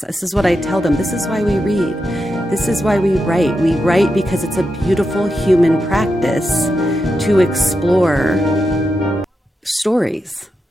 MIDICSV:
0, 0, Header, 1, 8, 480
1, 0, Start_track
1, 0, Key_signature, -3, "major"
1, 0, Tempo, 556586
1, 314, Time_signature, 2, 2, 24, 8
1, 7971, End_track
2, 0, Start_track
2, 0, Title_t, "Woodwind section"
2, 0, Program_c, 0, 71
2, 307, Note_on_c, 0, 70, 68
2, 310, Note_on_c, 0, 79, 65
2, 1715, Note_off_c, 0, 70, 0
2, 1716, Note_off_c, 0, 79, 0
2, 1741, Note_on_c, 0, 79, 60
2, 1747, Note_on_c, 0, 70, 59
2, 2193, Note_off_c, 0, 79, 0
2, 2196, Note_off_c, 0, 70, 0
2, 2217, Note_on_c, 0, 80, 61
2, 2221, Note_on_c, 0, 70, 61
2, 2670, Note_off_c, 0, 80, 0
2, 2673, Note_off_c, 0, 70, 0
2, 2707, Note_on_c, 0, 70, 60
2, 2709, Note_on_c, 0, 80, 56
2, 3156, Note_off_c, 0, 70, 0
2, 3157, Note_off_c, 0, 80, 0
2, 3188, Note_on_c, 0, 70, 65
2, 3189, Note_on_c, 0, 80, 69
2, 4115, Note_off_c, 0, 70, 0
2, 4116, Note_off_c, 0, 80, 0
2, 4140, Note_on_c, 0, 70, 69
2, 4142, Note_on_c, 0, 79, 73
2, 5551, Note_off_c, 0, 70, 0
2, 5586, Note_off_c, 0, 79, 0
2, 5594, Note_on_c, 0, 70, 63
2, 5596, Note_on_c, 0, 79, 64
2, 6039, Note_off_c, 0, 70, 0
2, 6040, Note_off_c, 0, 79, 0
2, 6074, Note_on_c, 0, 70, 74
2, 6079, Note_on_c, 0, 79, 70
2, 6890, Note_off_c, 0, 70, 0
2, 6890, Note_off_c, 0, 79, 0
2, 7037, Note_on_c, 0, 79, 75
2, 7041, Note_on_c, 0, 70, 73
2, 7960, Note_off_c, 0, 79, 0
2, 7962, Note_off_c, 0, 70, 0
2, 7971, End_track
3, 0, Start_track
3, 0, Title_t, "Trumpet section"
3, 0, Program_c, 1, 61
3, 553, Note_on_c, 1, 70, 55
3, 639, Note_off_c, 1, 70, 0
3, 1041, Note_on_c, 1, 70, 49
3, 1126, Note_off_c, 1, 70, 0
3, 1523, Note_on_c, 1, 70, 50
3, 1607, Note_off_c, 1, 70, 0
3, 2002, Note_on_c, 1, 70, 54
3, 2087, Note_off_c, 1, 70, 0
3, 2480, Note_on_c, 1, 70, 54
3, 2565, Note_off_c, 1, 70, 0
3, 2966, Note_on_c, 1, 70, 52
3, 3049, Note_off_c, 1, 70, 0
3, 3435, Note_on_c, 1, 70, 53
3, 3521, Note_off_c, 1, 70, 0
3, 3911, Note_on_c, 1, 70, 54
3, 3998, Note_off_c, 1, 70, 0
3, 4398, Note_on_c, 1, 70, 58
3, 4483, Note_off_c, 1, 70, 0
3, 4885, Note_on_c, 1, 70, 54
3, 4969, Note_off_c, 1, 70, 0
3, 5355, Note_on_c, 1, 70, 56
3, 5440, Note_off_c, 1, 70, 0
3, 5834, Note_on_c, 1, 70, 54
3, 5920, Note_off_c, 1, 70, 0
3, 6317, Note_on_c, 1, 70, 58
3, 6402, Note_off_c, 1, 70, 0
3, 6788, Note_on_c, 1, 70, 58
3, 6875, Note_off_c, 1, 70, 0
3, 7277, Note_on_c, 1, 70, 60
3, 7362, Note_off_c, 1, 70, 0
3, 7758, Note_on_c, 1, 70, 63
3, 7843, Note_off_c, 1, 70, 0
3, 7971, End_track
4, 0, Start_track
4, 0, Title_t, "Euphonium"
4, 0, Program_c, 2, 58
4, 315, Note_on_c, 2, 63, 88
4, 805, Note_on_c, 2, 60, 86
4, 818, Note_off_c, 2, 63, 0
4, 1034, Note_on_c, 2, 58, 69
4, 1047, Note_off_c, 2, 60, 0
4, 1274, Note_off_c, 2, 58, 0
4, 1280, Note_on_c, 2, 60, 82
4, 1723, Note_off_c, 2, 60, 0
4, 1757, Note_on_c, 2, 58, 86
4, 2201, Note_off_c, 2, 58, 0
4, 2240, Note_on_c, 2, 53, 76
4, 2346, Note_off_c, 2, 53, 0
4, 2469, Note_on_c, 2, 55, 65
4, 2578, Note_off_c, 2, 55, 0
4, 2707, Note_on_c, 2, 56, 82
4, 3156, Note_off_c, 2, 56, 0
4, 3193, Note_on_c, 2, 58, 82
4, 3878, Note_off_c, 2, 58, 0
4, 4151, Note_on_c, 2, 67, 90
4, 4634, Note_on_c, 2, 65, 90
4, 4647, Note_off_c, 2, 67, 0
4, 4864, Note_off_c, 2, 65, 0
4, 4869, Note_on_c, 2, 63, 81
4, 5094, Note_off_c, 2, 63, 0
4, 5113, Note_on_c, 2, 65, 102
4, 5559, Note_off_c, 2, 65, 0
4, 5592, Note_on_c, 2, 63, 94
4, 6038, Note_off_c, 2, 63, 0
4, 6073, Note_on_c, 2, 58, 88
4, 6295, Note_off_c, 2, 58, 0
4, 6319, Note_on_c, 2, 60, 82
4, 6560, Note_on_c, 2, 62, 96
4, 6573, Note_off_c, 2, 60, 0
4, 7033, Note_off_c, 2, 62, 0
4, 7038, Note_on_c, 2, 63, 101
4, 7720, Note_off_c, 2, 63, 0
4, 7757, Note_on_c, 2, 62, 87
4, 7971, Note_off_c, 2, 62, 0
4, 7971, End_track
5, 0, Start_track
5, 0, Title_t, "French horn section"
5, 0, Program_c, 3, 60
5, 555, Note_on_c, 3, 58, 50
5, 557, Note_on_c, 3, 55, 51
5, 557, Note_on_c, 3, 63, 47
5, 641, Note_off_c, 3, 58, 0
5, 642, Note_off_c, 3, 55, 0
5, 642, Note_off_c, 3, 63, 0
5, 1038, Note_on_c, 3, 58, 50
5, 1038, Note_on_c, 3, 63, 55
5, 1039, Note_on_c, 3, 55, 52
5, 1123, Note_off_c, 3, 63, 0
5, 1124, Note_off_c, 3, 55, 0
5, 1124, Note_off_c, 3, 58, 0
5, 1513, Note_on_c, 3, 55, 50
5, 1515, Note_on_c, 3, 63, 50
5, 1517, Note_on_c, 3, 58, 54
5, 1599, Note_off_c, 3, 55, 0
5, 1601, Note_off_c, 3, 63, 0
5, 1603, Note_off_c, 3, 58, 0
5, 1986, Note_on_c, 3, 63, 51
5, 1988, Note_on_c, 3, 55, 53
5, 1989, Note_on_c, 3, 58, 56
5, 2074, Note_off_c, 3, 63, 0
5, 2075, Note_off_c, 3, 55, 0
5, 2076, Note_off_c, 3, 58, 0
5, 2465, Note_on_c, 3, 58, 48
5, 2466, Note_on_c, 3, 65, 50
5, 2468, Note_on_c, 3, 56, 54
5, 2553, Note_off_c, 3, 58, 0
5, 2554, Note_off_c, 3, 65, 0
5, 2555, Note_off_c, 3, 56, 0
5, 2954, Note_on_c, 3, 56, 51
5, 2956, Note_on_c, 3, 58, 52
5, 2957, Note_on_c, 3, 65, 50
5, 3040, Note_off_c, 3, 56, 0
5, 3042, Note_off_c, 3, 58, 0
5, 3042, Note_off_c, 3, 65, 0
5, 3430, Note_on_c, 3, 58, 51
5, 3430, Note_on_c, 3, 65, 55
5, 3434, Note_on_c, 3, 56, 53
5, 3517, Note_off_c, 3, 58, 0
5, 3517, Note_off_c, 3, 65, 0
5, 3520, Note_off_c, 3, 56, 0
5, 3915, Note_on_c, 3, 65, 53
5, 3916, Note_on_c, 3, 56, 58
5, 3916, Note_on_c, 3, 58, 58
5, 4001, Note_off_c, 3, 65, 0
5, 4002, Note_off_c, 3, 56, 0
5, 4002, Note_off_c, 3, 58, 0
5, 4389, Note_on_c, 3, 55, 54
5, 4390, Note_on_c, 3, 58, 54
5, 4392, Note_on_c, 3, 67, 57
5, 4476, Note_off_c, 3, 55, 0
5, 4477, Note_off_c, 3, 58, 0
5, 4479, Note_off_c, 3, 67, 0
5, 4875, Note_on_c, 3, 58, 57
5, 4876, Note_on_c, 3, 55, 56
5, 4878, Note_on_c, 3, 67, 59
5, 4961, Note_off_c, 3, 58, 0
5, 4962, Note_off_c, 3, 55, 0
5, 4963, Note_off_c, 3, 67, 0
5, 5360, Note_on_c, 3, 55, 54
5, 5360, Note_on_c, 3, 58, 56
5, 5362, Note_on_c, 3, 67, 58
5, 5444, Note_off_c, 3, 58, 0
5, 5445, Note_off_c, 3, 55, 0
5, 5446, Note_off_c, 3, 67, 0
5, 5835, Note_on_c, 3, 55, 59
5, 5835, Note_on_c, 3, 58, 62
5, 5838, Note_on_c, 3, 67, 58
5, 5920, Note_off_c, 3, 55, 0
5, 5921, Note_off_c, 3, 58, 0
5, 5923, Note_off_c, 3, 67, 0
5, 6321, Note_on_c, 3, 55, 58
5, 6321, Note_on_c, 3, 58, 60
5, 6321, Note_on_c, 3, 67, 59
5, 6405, Note_off_c, 3, 55, 0
5, 6405, Note_off_c, 3, 67, 0
5, 6406, Note_off_c, 3, 58, 0
5, 6794, Note_on_c, 3, 67, 62
5, 6797, Note_on_c, 3, 55, 64
5, 6797, Note_on_c, 3, 58, 62
5, 6880, Note_off_c, 3, 67, 0
5, 6882, Note_off_c, 3, 55, 0
5, 6882, Note_off_c, 3, 58, 0
5, 7272, Note_on_c, 3, 67, 61
5, 7275, Note_on_c, 3, 55, 60
5, 7275, Note_on_c, 3, 58, 57
5, 7358, Note_off_c, 3, 67, 0
5, 7360, Note_off_c, 3, 55, 0
5, 7361, Note_off_c, 3, 58, 0
5, 7748, Note_on_c, 3, 58, 65
5, 7748, Note_on_c, 3, 67, 60
5, 7749, Note_on_c, 3, 55, 63
5, 7835, Note_off_c, 3, 67, 0
5, 7836, Note_off_c, 3, 55, 0
5, 7836, Note_off_c, 3, 58, 0
5, 7971, End_track
6, 0, Start_track
6, 0, Title_t, "Trombone section"
6, 0, Program_c, 4, 61
6, 314, Note_on_c, 4, 55, 59
6, 422, Note_off_c, 4, 55, 0
6, 540, Note_on_c, 4, 53, 59
6, 770, Note_off_c, 4, 53, 0
6, 779, Note_on_c, 4, 51, 72
6, 1746, Note_off_c, 4, 51, 0
6, 1751, Note_on_c, 4, 55, 65
6, 1859, Note_off_c, 4, 55, 0
6, 1992, Note_on_c, 4, 48, 58
6, 2101, Note_off_c, 4, 48, 0
6, 2231, Note_on_c, 4, 50, 55
6, 2678, Note_off_c, 4, 50, 0
6, 2722, Note_on_c, 4, 53, 65
6, 2941, Note_off_c, 4, 53, 0
6, 2959, Note_on_c, 4, 55, 65
6, 3196, Note_off_c, 4, 55, 0
6, 3199, Note_on_c, 4, 53, 64
6, 3419, Note_off_c, 4, 53, 0
6, 3436, Note_on_c, 4, 55, 65
6, 3657, Note_off_c, 4, 55, 0
6, 3672, Note_on_c, 4, 53, 70
6, 4145, Note_on_c, 4, 51, 75
6, 4152, Note_off_c, 4, 53, 0
6, 5554, Note_off_c, 4, 51, 0
6, 5592, Note_on_c, 4, 55, 71
6, 5815, Note_off_c, 4, 55, 0
6, 5831, Note_on_c, 4, 53, 68
6, 5939, Note_off_c, 4, 53, 0
6, 6077, Note_on_c, 4, 51, 79
6, 7000, Note_off_c, 4, 51, 0
6, 7049, Note_on_c, 4, 46, 66
6, 7280, Note_off_c, 4, 46, 0
6, 7288, Note_on_c, 4, 50, 65
6, 7393, Note_off_c, 4, 50, 0
6, 7518, Note_on_c, 4, 51, 65
6, 7738, Note_off_c, 4, 51, 0
6, 7760, Note_on_c, 4, 53, 76
6, 7971, Note_off_c, 4, 53, 0
6, 7971, End_track
7, 0, Start_track
7, 0, Title_t, "Tuba"
7, 0, Program_c, 5, 58
7, 314, Note_on_c, 5, 39, 67
7, 714, Note_off_c, 5, 39, 0
7, 789, Note_on_c, 5, 34, 61
7, 1191, Note_off_c, 5, 34, 0
7, 1271, Note_on_c, 5, 39, 66
7, 1672, Note_off_c, 5, 39, 0
7, 1746, Note_on_c, 5, 34, 64
7, 2149, Note_off_c, 5, 34, 0
7, 2229, Note_on_c, 5, 38, 74
7, 2631, Note_off_c, 5, 38, 0
7, 2717, Note_on_c, 5, 38, 65
7, 3114, Note_off_c, 5, 38, 0
7, 3187, Note_on_c, 5, 38, 70
7, 3590, Note_off_c, 5, 38, 0
7, 3669, Note_on_c, 5, 38, 60
7, 4070, Note_off_c, 5, 38, 0
7, 4150, Note_on_c, 5, 39, 70
7, 4551, Note_off_c, 5, 39, 0
7, 4633, Note_on_c, 5, 34, 62
7, 5032, Note_off_c, 5, 34, 0
7, 5111, Note_on_c, 5, 39, 73
7, 5511, Note_off_c, 5, 39, 0
7, 5584, Note_on_c, 5, 34, 63
7, 5987, Note_off_c, 5, 34, 0
7, 6068, Note_on_c, 5, 43, 75
7, 6469, Note_off_c, 5, 43, 0
7, 6553, Note_on_c, 5, 43, 74
7, 6952, Note_off_c, 5, 43, 0
7, 7030, Note_on_c, 5, 43, 85
7, 7430, Note_off_c, 5, 43, 0
7, 7509, Note_on_c, 5, 43, 76
7, 7910, Note_off_c, 5, 43, 0
7, 7971, End_track
8, 0, Start_track
8, 0, Title_t, "Drums"
8, 312, Note_on_c, 9, 35, 73
8, 312, Note_on_c, 9, 38, 67
8, 312, Note_on_c, 9, 49, 45
8, 398, Note_off_c, 9, 35, 0
8, 398, Note_off_c, 9, 38, 0
8, 398, Note_off_c, 9, 49, 0
8, 555, Note_on_c, 9, 38, 50
8, 641, Note_off_c, 9, 38, 0
8, 793, Note_on_c, 9, 35, 70
8, 793, Note_on_c, 9, 38, 69
8, 880, Note_off_c, 9, 35, 0
8, 880, Note_off_c, 9, 38, 0
8, 1154, Note_on_c, 9, 38, 49
8, 1240, Note_off_c, 9, 38, 0
8, 1277, Note_on_c, 9, 35, 78
8, 1277, Note_on_c, 9, 38, 69
8, 1363, Note_off_c, 9, 35, 0
8, 1363, Note_off_c, 9, 38, 0
8, 1518, Note_on_c, 9, 38, 51
8, 1605, Note_off_c, 9, 38, 0
8, 1755, Note_on_c, 9, 35, 71
8, 1755, Note_on_c, 9, 38, 70
8, 1841, Note_off_c, 9, 35, 0
8, 1841, Note_off_c, 9, 38, 0
8, 1878, Note_on_c, 9, 38, 48
8, 1964, Note_off_c, 9, 38, 0
8, 1998, Note_on_c, 9, 38, 52
8, 2084, Note_off_c, 9, 38, 0
8, 2235, Note_on_c, 9, 35, 72
8, 2235, Note_on_c, 9, 38, 68
8, 2321, Note_off_c, 9, 35, 0
8, 2321, Note_off_c, 9, 38, 0
8, 2480, Note_on_c, 9, 38, 49
8, 2566, Note_off_c, 9, 38, 0
8, 2715, Note_on_c, 9, 35, 73
8, 2715, Note_on_c, 9, 38, 71
8, 2801, Note_off_c, 9, 35, 0
8, 2801, Note_off_c, 9, 38, 0
8, 3076, Note_on_c, 9, 38, 51
8, 3162, Note_off_c, 9, 38, 0
8, 3196, Note_on_c, 9, 35, 74
8, 3196, Note_on_c, 9, 38, 72
8, 3282, Note_off_c, 9, 35, 0
8, 3282, Note_off_c, 9, 38, 0
8, 3437, Note_on_c, 9, 38, 52
8, 3523, Note_off_c, 9, 38, 0
8, 3677, Note_on_c, 9, 35, 69
8, 3677, Note_on_c, 9, 38, 73
8, 3763, Note_off_c, 9, 35, 0
8, 3763, Note_off_c, 9, 38, 0
8, 3797, Note_on_c, 9, 38, 48
8, 3883, Note_off_c, 9, 38, 0
8, 3916, Note_on_c, 9, 38, 51
8, 4002, Note_off_c, 9, 38, 0
8, 4155, Note_on_c, 9, 35, 76
8, 4155, Note_on_c, 9, 38, 69
8, 4155, Note_on_c, 9, 49, 30
8, 4241, Note_off_c, 9, 35, 0
8, 4241, Note_off_c, 9, 38, 0
8, 4241, Note_off_c, 9, 49, 0
8, 4390, Note_on_c, 9, 38, 51
8, 4476, Note_off_c, 9, 38, 0
8, 4633, Note_on_c, 9, 35, 74
8, 4633, Note_on_c, 9, 38, 72
8, 4719, Note_off_c, 9, 35, 0
8, 4719, Note_off_c, 9, 38, 0
8, 4992, Note_on_c, 9, 38, 52
8, 5079, Note_off_c, 9, 38, 0
8, 5115, Note_on_c, 9, 35, 79
8, 5115, Note_on_c, 9, 38, 72
8, 5201, Note_off_c, 9, 35, 0
8, 5201, Note_off_c, 9, 38, 0
8, 5357, Note_on_c, 9, 38, 50
8, 5443, Note_off_c, 9, 38, 0
8, 5594, Note_on_c, 9, 35, 76
8, 5594, Note_on_c, 9, 38, 75
8, 5681, Note_off_c, 9, 35, 0
8, 5681, Note_off_c, 9, 38, 0
8, 5715, Note_on_c, 9, 38, 53
8, 5801, Note_off_c, 9, 38, 0
8, 5837, Note_on_c, 9, 38, 54
8, 5923, Note_off_c, 9, 38, 0
8, 6071, Note_on_c, 9, 35, 80
8, 6071, Note_on_c, 9, 38, 75
8, 6157, Note_off_c, 9, 35, 0
8, 6157, Note_off_c, 9, 38, 0
8, 6312, Note_on_c, 9, 38, 51
8, 6398, Note_off_c, 9, 38, 0
8, 6553, Note_on_c, 9, 35, 74
8, 6553, Note_on_c, 9, 38, 70
8, 6639, Note_off_c, 9, 35, 0
8, 6639, Note_off_c, 9, 38, 0
8, 6913, Note_on_c, 9, 38, 55
8, 6999, Note_off_c, 9, 38, 0
8, 7030, Note_on_c, 9, 35, 79
8, 7030, Note_on_c, 9, 38, 63
8, 7117, Note_off_c, 9, 35, 0
8, 7117, Note_off_c, 9, 38, 0
8, 7511, Note_on_c, 9, 35, 76
8, 7511, Note_on_c, 9, 38, 70
8, 7597, Note_off_c, 9, 35, 0
8, 7597, Note_off_c, 9, 38, 0
8, 7971, End_track
0, 0, End_of_file